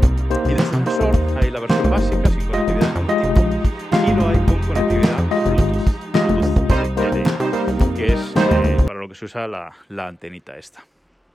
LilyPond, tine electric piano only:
\new Staff \with { instrumentName = "Tine electric piano" } { \time 4/4 \key f \minor \tempo 4 = 108 r8 <bes ees' g' c''>8 r8 <bes ees' g' c''>4 r8 <bes ees' g' c''>4 | r8 <aes f' g' ees''>8 r8 <aes f' g' ees''>4 r8 <aes f' g' f''>4 | r8 <aes f' g' ees''>8 r8 <aes f' g' ees''>4 r8 <aes f' g' ees''>4 | r8 <bes ees' g' c''>8 r8 <bes ees' g' bes'>4 r8 <bes ees' g' c''>4 | }